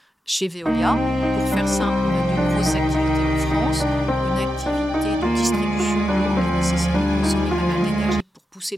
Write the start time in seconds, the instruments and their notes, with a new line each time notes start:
0.66 double bass section C2, cello A#3, string section D#4 G4 C5 G5, felt piano D#4
0.95 cello C4
1.23 felt piano D#4
1.51 cello G3, felt piano D4
1.80 felt piano C4
2.09 cello F3
2.37 felt piano D4
2.66 cello D#3, felt piano D#4
2.94 cello D#3, felt piano D#4, string section D5
3.51 felt piano D#4
3.80 felt piano D4
4.08 felt piano C4
4.66 felt piano D4
4.94 felt piano D#4
5.22 double bass section D2, cello A#3, felt piano F4, string section F4 G#5
5.52 cello G#3
5.80 felt piano F4
6.08 cello G3, felt piano D4
6.37 cello F3, felt piano C4
6.94 cello G3, felt piano D4
7.23 felt piano D#4
7.51 cello F3, felt piano F4
7.81 cello G#3
8.09 felt piano F4